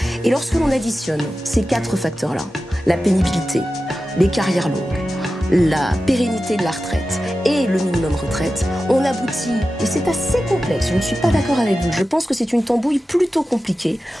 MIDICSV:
0, 0, Header, 1, 6, 480
1, 0, Start_track
1, 0, Key_signature, 6, "major"
1, 0, Tempo, 674157
1, 372, Time_signature, 4, 2, 24, 8
1, 8556, End_track
2, 0, Start_track
2, 0, Title_t, "Violin"
2, 0, Program_c, 0, 40
2, 2287, Note_on_c, 0, 78, 105
2, 2512, Note_off_c, 0, 78, 0
2, 2519, Note_on_c, 0, 78, 86
2, 2759, Note_on_c, 0, 75, 76
2, 2769, Note_off_c, 0, 78, 0
2, 2995, Note_on_c, 0, 73, 75
2, 3006, Note_off_c, 0, 75, 0
2, 3230, Note_off_c, 0, 73, 0
2, 3235, Note_on_c, 0, 73, 75
2, 3695, Note_off_c, 0, 73, 0
2, 4459, Note_on_c, 0, 77, 89
2, 4940, Note_on_c, 0, 75, 77
2, 4950, Note_off_c, 0, 77, 0
2, 5179, Note_on_c, 0, 73, 85
2, 5190, Note_off_c, 0, 75, 0
2, 5647, Note_off_c, 0, 73, 0
2, 5651, Note_on_c, 0, 73, 86
2, 6131, Note_on_c, 0, 78, 91
2, 6142, Note_off_c, 0, 73, 0
2, 6371, Note_off_c, 0, 78, 0
2, 6380, Note_on_c, 0, 78, 85
2, 6621, Note_on_c, 0, 75, 81
2, 6632, Note_off_c, 0, 78, 0
2, 6853, Note_on_c, 0, 73, 81
2, 6864, Note_off_c, 0, 75, 0
2, 7092, Note_off_c, 0, 73, 0
2, 7101, Note_on_c, 0, 73, 95
2, 7582, Note_on_c, 0, 75, 103
2, 7593, Note_off_c, 0, 73, 0
2, 8057, Note_off_c, 0, 75, 0
2, 8069, Note_on_c, 0, 80, 100
2, 8302, Note_on_c, 0, 77, 92
2, 8313, Note_off_c, 0, 80, 0
2, 8550, Note_off_c, 0, 77, 0
2, 8556, End_track
3, 0, Start_track
3, 0, Title_t, "Nylon-string guitar"
3, 0, Program_c, 1, 24
3, 0, Note_on_c, 1, 54, 72
3, 0, Note_on_c, 1, 61, 58
3, 0, Note_on_c, 1, 66, 59
3, 0, Note_on_c, 1, 70, 58
3, 121, Note_off_c, 1, 70, 0
3, 124, Note_on_c, 1, 70, 64
3, 365, Note_off_c, 1, 54, 0
3, 368, Note_on_c, 1, 46, 72
3, 418, Note_off_c, 1, 66, 0
3, 845, Note_off_c, 1, 61, 0
3, 848, Note_on_c, 1, 61, 55
3, 1328, Note_off_c, 1, 70, 0
3, 1331, Note_on_c, 1, 70, 60
3, 1812, Note_on_c, 1, 65, 58
3, 2043, Note_off_c, 1, 70, 0
3, 2052, Note_on_c, 1, 70, 60
3, 2290, Note_off_c, 1, 46, 0
3, 2293, Note_on_c, 1, 49, 76
3, 2340, Note_off_c, 1, 65, 0
3, 2340, Note_off_c, 1, 70, 0
3, 2766, Note_off_c, 1, 61, 0
3, 2768, Note_on_c, 1, 61, 58
3, 3250, Note_on_c, 1, 68, 65
3, 3735, Note_on_c, 1, 66, 60
3, 3963, Note_off_c, 1, 68, 0
3, 3972, Note_on_c, 1, 68, 64
3, 4212, Note_off_c, 1, 49, 0
3, 4217, Note_on_c, 1, 54, 70
3, 4260, Note_off_c, 1, 68, 0
3, 4688, Note_off_c, 1, 61, 0
3, 4691, Note_on_c, 1, 61, 61
3, 5167, Note_on_c, 1, 70, 64
3, 5649, Note_off_c, 1, 66, 0
3, 5652, Note_on_c, 1, 65, 63
3, 5887, Note_off_c, 1, 70, 0
3, 5890, Note_on_c, 1, 70, 64
3, 6130, Note_off_c, 1, 54, 0
3, 6133, Note_on_c, 1, 54, 81
3, 6180, Note_off_c, 1, 65, 0
3, 6609, Note_off_c, 1, 61, 0
3, 6612, Note_on_c, 1, 61, 57
3, 7085, Note_off_c, 1, 70, 0
3, 7087, Note_on_c, 1, 70, 64
3, 7569, Note_on_c, 1, 63, 67
3, 7806, Note_off_c, 1, 70, 0
3, 7809, Note_on_c, 1, 68, 70
3, 7934, Note_off_c, 1, 68, 0
3, 7934, Note_on_c, 1, 70, 57
3, 8052, Note_on_c, 1, 46, 76
3, 8053, Note_off_c, 1, 54, 0
3, 8098, Note_off_c, 1, 63, 0
3, 8101, Note_off_c, 1, 70, 0
3, 8525, Note_off_c, 1, 61, 0
3, 8527, Note_on_c, 1, 61, 58
3, 8556, Note_off_c, 1, 46, 0
3, 8556, Note_off_c, 1, 61, 0
3, 8556, End_track
4, 0, Start_track
4, 0, Title_t, "Analog synth pad"
4, 0, Program_c, 2, 89
4, 2293, Note_on_c, 2, 49, 78
4, 2429, Note_on_c, 2, 56, 65
4, 2930, Note_on_c, 2, 66, 74
4, 3159, Note_on_c, 2, 63, 82
4, 4194, Note_on_c, 2, 54, 76
4, 4212, Note_off_c, 2, 56, 0
4, 4213, Note_off_c, 2, 49, 0
4, 4328, Note_on_c, 2, 61, 80
4, 4440, Note_on_c, 2, 70, 77
4, 4758, Note_on_c, 2, 68, 66
4, 4981, Note_off_c, 2, 63, 0
4, 4983, Note_off_c, 2, 66, 0
4, 6123, Note_off_c, 2, 54, 0
4, 6125, Note_on_c, 2, 51, 65
4, 6385, Note_on_c, 2, 58, 74
4, 6749, Note_off_c, 2, 70, 0
4, 6884, Note_on_c, 2, 66, 70
4, 6893, Note_off_c, 2, 68, 0
4, 6897, Note_off_c, 2, 61, 0
4, 7000, Note_on_c, 2, 65, 94
4, 8048, Note_off_c, 2, 51, 0
4, 8055, Note_off_c, 2, 66, 0
4, 8058, Note_on_c, 2, 46, 65
4, 8182, Note_on_c, 2, 53, 78
4, 8356, Note_on_c, 2, 61, 69
4, 8556, Note_off_c, 2, 46, 0
4, 8556, Note_off_c, 2, 53, 0
4, 8556, Note_off_c, 2, 58, 0
4, 8556, Note_off_c, 2, 61, 0
4, 8556, Note_off_c, 2, 65, 0
4, 8556, End_track
5, 0, Start_track
5, 0, Title_t, "Cello"
5, 0, Program_c, 3, 42
5, 9, Note_on_c, 3, 46, 86
5, 98, Note_off_c, 3, 46, 0
5, 370, Note_on_c, 3, 46, 85
5, 458, Note_off_c, 3, 46, 0
5, 1210, Note_on_c, 3, 46, 88
5, 1298, Note_off_c, 3, 46, 0
5, 2050, Note_on_c, 3, 41, 76
5, 2226, Note_off_c, 3, 41, 0
5, 2290, Note_on_c, 3, 49, 80
5, 2378, Note_off_c, 3, 49, 0
5, 3135, Note_on_c, 3, 49, 89
5, 3221, Note_off_c, 3, 49, 0
5, 3490, Note_on_c, 3, 54, 87
5, 3799, Note_off_c, 3, 54, 0
5, 3850, Note_on_c, 3, 54, 77
5, 3939, Note_off_c, 3, 54, 0
5, 4208, Note_on_c, 3, 42, 89
5, 4297, Note_off_c, 3, 42, 0
5, 5046, Note_on_c, 3, 42, 96
5, 5136, Note_off_c, 3, 42, 0
5, 5890, Note_on_c, 3, 37, 77
5, 6066, Note_off_c, 3, 37, 0
5, 6129, Note_on_c, 3, 42, 92
5, 6218, Note_off_c, 3, 42, 0
5, 6970, Note_on_c, 3, 42, 101
5, 7059, Note_off_c, 3, 42, 0
5, 7325, Note_on_c, 3, 46, 86
5, 7636, Note_off_c, 3, 46, 0
5, 7688, Note_on_c, 3, 46, 85
5, 7777, Note_off_c, 3, 46, 0
5, 8050, Note_on_c, 3, 46, 90
5, 8138, Note_off_c, 3, 46, 0
5, 8556, End_track
6, 0, Start_track
6, 0, Title_t, "Drums"
6, 7, Note_on_c, 9, 36, 83
6, 20, Note_on_c, 9, 82, 30
6, 78, Note_off_c, 9, 36, 0
6, 91, Note_off_c, 9, 82, 0
6, 253, Note_on_c, 9, 82, 62
6, 325, Note_off_c, 9, 82, 0
6, 368, Note_on_c, 9, 36, 99
6, 378, Note_on_c, 9, 82, 52
6, 439, Note_off_c, 9, 36, 0
6, 449, Note_off_c, 9, 82, 0
6, 499, Note_on_c, 9, 82, 31
6, 570, Note_off_c, 9, 82, 0
6, 735, Note_on_c, 9, 82, 64
6, 806, Note_off_c, 9, 82, 0
6, 851, Note_on_c, 9, 37, 82
6, 857, Note_on_c, 9, 82, 48
6, 922, Note_off_c, 9, 37, 0
6, 928, Note_off_c, 9, 82, 0
6, 976, Note_on_c, 9, 82, 31
6, 1047, Note_off_c, 9, 82, 0
6, 1093, Note_on_c, 9, 36, 96
6, 1164, Note_off_c, 9, 36, 0
6, 1218, Note_on_c, 9, 82, 56
6, 1289, Note_off_c, 9, 82, 0
6, 1459, Note_on_c, 9, 82, 28
6, 1530, Note_off_c, 9, 82, 0
6, 1699, Note_on_c, 9, 82, 61
6, 1770, Note_off_c, 9, 82, 0
6, 1815, Note_on_c, 9, 37, 90
6, 1821, Note_on_c, 9, 82, 53
6, 1886, Note_off_c, 9, 37, 0
6, 1892, Note_off_c, 9, 82, 0
6, 1933, Note_on_c, 9, 36, 82
6, 1943, Note_on_c, 9, 82, 30
6, 2004, Note_off_c, 9, 36, 0
6, 2015, Note_off_c, 9, 82, 0
6, 2183, Note_on_c, 9, 82, 62
6, 2254, Note_off_c, 9, 82, 0
6, 2287, Note_on_c, 9, 36, 106
6, 2306, Note_on_c, 9, 82, 53
6, 2358, Note_off_c, 9, 36, 0
6, 2377, Note_off_c, 9, 82, 0
6, 2423, Note_on_c, 9, 82, 31
6, 2494, Note_off_c, 9, 82, 0
6, 2665, Note_on_c, 9, 82, 63
6, 2736, Note_off_c, 9, 82, 0
6, 2778, Note_on_c, 9, 37, 85
6, 2784, Note_on_c, 9, 82, 48
6, 2849, Note_off_c, 9, 37, 0
6, 2856, Note_off_c, 9, 82, 0
6, 2905, Note_on_c, 9, 82, 30
6, 2976, Note_off_c, 9, 82, 0
6, 3012, Note_on_c, 9, 36, 84
6, 3083, Note_off_c, 9, 36, 0
6, 3143, Note_on_c, 9, 82, 56
6, 3205, Note_off_c, 9, 82, 0
6, 3205, Note_on_c, 9, 82, 45
6, 3276, Note_off_c, 9, 82, 0
6, 3380, Note_on_c, 9, 82, 30
6, 3451, Note_off_c, 9, 82, 0
6, 3490, Note_on_c, 9, 36, 50
6, 3496, Note_on_c, 9, 64, 68
6, 3561, Note_off_c, 9, 36, 0
6, 3567, Note_off_c, 9, 64, 0
6, 3621, Note_on_c, 9, 82, 64
6, 3692, Note_off_c, 9, 82, 0
6, 3734, Note_on_c, 9, 37, 90
6, 3741, Note_on_c, 9, 82, 52
6, 3806, Note_off_c, 9, 37, 0
6, 3812, Note_off_c, 9, 82, 0
6, 3852, Note_on_c, 9, 36, 86
6, 3863, Note_on_c, 9, 82, 28
6, 3923, Note_off_c, 9, 36, 0
6, 3934, Note_off_c, 9, 82, 0
6, 3976, Note_on_c, 9, 64, 76
6, 4047, Note_off_c, 9, 64, 0
6, 4100, Note_on_c, 9, 82, 60
6, 4171, Note_off_c, 9, 82, 0
6, 4208, Note_on_c, 9, 36, 100
6, 4220, Note_on_c, 9, 82, 49
6, 4279, Note_off_c, 9, 36, 0
6, 4291, Note_off_c, 9, 82, 0
6, 4336, Note_on_c, 9, 82, 28
6, 4407, Note_off_c, 9, 82, 0
6, 4578, Note_on_c, 9, 82, 62
6, 4649, Note_off_c, 9, 82, 0
6, 4692, Note_on_c, 9, 37, 82
6, 4698, Note_on_c, 9, 82, 47
6, 4763, Note_off_c, 9, 37, 0
6, 4769, Note_off_c, 9, 82, 0
6, 4820, Note_on_c, 9, 82, 28
6, 4891, Note_off_c, 9, 82, 0
6, 4933, Note_on_c, 9, 36, 96
6, 5004, Note_off_c, 9, 36, 0
6, 5059, Note_on_c, 9, 82, 56
6, 5131, Note_off_c, 9, 82, 0
6, 5179, Note_on_c, 9, 82, 44
6, 5250, Note_off_c, 9, 82, 0
6, 5299, Note_on_c, 9, 82, 29
6, 5370, Note_off_c, 9, 82, 0
6, 5538, Note_on_c, 9, 82, 65
6, 5610, Note_off_c, 9, 82, 0
6, 5652, Note_on_c, 9, 37, 89
6, 5652, Note_on_c, 9, 64, 79
6, 5659, Note_on_c, 9, 82, 53
6, 5724, Note_off_c, 9, 37, 0
6, 5724, Note_off_c, 9, 64, 0
6, 5730, Note_off_c, 9, 82, 0
6, 5770, Note_on_c, 9, 36, 96
6, 5777, Note_on_c, 9, 82, 31
6, 5841, Note_off_c, 9, 36, 0
6, 5848, Note_off_c, 9, 82, 0
6, 5891, Note_on_c, 9, 64, 76
6, 5962, Note_off_c, 9, 64, 0
6, 6017, Note_on_c, 9, 82, 55
6, 6088, Note_off_c, 9, 82, 0
6, 6130, Note_on_c, 9, 36, 101
6, 6140, Note_on_c, 9, 82, 48
6, 6202, Note_off_c, 9, 36, 0
6, 6211, Note_off_c, 9, 82, 0
6, 6259, Note_on_c, 9, 82, 31
6, 6330, Note_off_c, 9, 82, 0
6, 6498, Note_on_c, 9, 82, 65
6, 6569, Note_off_c, 9, 82, 0
6, 6608, Note_on_c, 9, 37, 90
6, 6614, Note_on_c, 9, 82, 48
6, 6679, Note_off_c, 9, 37, 0
6, 6686, Note_off_c, 9, 82, 0
6, 6733, Note_on_c, 9, 82, 30
6, 6804, Note_off_c, 9, 82, 0
6, 6848, Note_on_c, 9, 36, 92
6, 6920, Note_off_c, 9, 36, 0
6, 6972, Note_on_c, 9, 82, 56
6, 7043, Note_off_c, 9, 82, 0
6, 7091, Note_on_c, 9, 82, 49
6, 7162, Note_off_c, 9, 82, 0
6, 7213, Note_on_c, 9, 82, 29
6, 7284, Note_off_c, 9, 82, 0
6, 7326, Note_on_c, 9, 36, 53
6, 7326, Note_on_c, 9, 64, 78
6, 7397, Note_off_c, 9, 64, 0
6, 7398, Note_off_c, 9, 36, 0
6, 7453, Note_on_c, 9, 82, 57
6, 7524, Note_off_c, 9, 82, 0
6, 7568, Note_on_c, 9, 37, 96
6, 7574, Note_on_c, 9, 82, 50
6, 7639, Note_off_c, 9, 37, 0
6, 7645, Note_off_c, 9, 82, 0
6, 7689, Note_on_c, 9, 36, 98
6, 7694, Note_on_c, 9, 82, 29
6, 7760, Note_off_c, 9, 36, 0
6, 7765, Note_off_c, 9, 82, 0
6, 7807, Note_on_c, 9, 64, 74
6, 7878, Note_off_c, 9, 64, 0
6, 7934, Note_on_c, 9, 82, 58
6, 7996, Note_off_c, 9, 82, 0
6, 7996, Note_on_c, 9, 82, 45
6, 8047, Note_on_c, 9, 36, 99
6, 8056, Note_off_c, 9, 82, 0
6, 8056, Note_on_c, 9, 82, 50
6, 8114, Note_off_c, 9, 82, 0
6, 8114, Note_on_c, 9, 82, 33
6, 8119, Note_off_c, 9, 36, 0
6, 8170, Note_off_c, 9, 82, 0
6, 8170, Note_on_c, 9, 82, 31
6, 8242, Note_off_c, 9, 82, 0
6, 8406, Note_on_c, 9, 36, 46
6, 8413, Note_on_c, 9, 82, 62
6, 8477, Note_off_c, 9, 36, 0
6, 8484, Note_off_c, 9, 82, 0
6, 8525, Note_on_c, 9, 37, 93
6, 8531, Note_on_c, 9, 82, 50
6, 8556, Note_off_c, 9, 37, 0
6, 8556, Note_off_c, 9, 82, 0
6, 8556, End_track
0, 0, End_of_file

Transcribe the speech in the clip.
Et lorsque l'on additionne ces quatre facteurs-là, la pénibilité, les carrières longues, la pérennité de la retraite et le minimum retraite, on aboutit, et c'est assez complexe, je ne suis pas mmh. d'accord avec vous, je pense que c'est une tambouille plutôt compliquée,